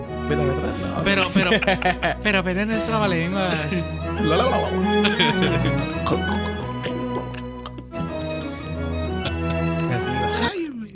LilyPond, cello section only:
\new Staff \with { instrumentName = "Cello section" } { \clef bass \time 2/4 \key b \major \tempo 4 = 92 dis,4 fis,4 | b,4. r8 | \key e \major e16 dis16 b,16 cis16 dis4 | e16 gis16 fis16 gis16 fis16 gis8 ais16 |
fis16 e16 cis16 dis16 e16 fis16 gis8 | b,4. r8 | e16 dis8 cis16 dis16 cis16 dis16 fis16 | e4 fis16 gis8 ais16 | }